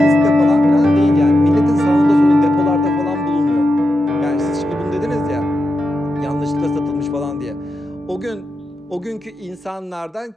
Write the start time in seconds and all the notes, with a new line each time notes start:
Already playing: G2 D3 E3 G3 A#3 D4 A#4 D5
0.00 E4 E5
0.21 D4
0.41 A#3
0.63 E3
0.84 G2 G4
1.08 D3
1.29 E3
1.53 A#3
1.78 D4 A#4
2.04 E4
2.30 D4
2.58 A#3
2.85 E4
3.15 D4
3.47 A#3
3.77 E3
4.07 G1 G4
4.39 D2
4.71 G2
5.05 D3
5.41 G3
5.78 A#3
6.16 D4
6.56 G4